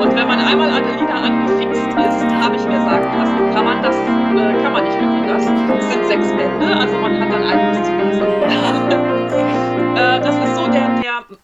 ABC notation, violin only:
X:1
M:3/4
L:1/16
Q:1/4=65
K:Cm
V:1 name="Violin"
C E C E C E C E C E C E | G =E G E G E G E G E G E | E F E F E F E F E F E F | D F D F D F D F D F D F |]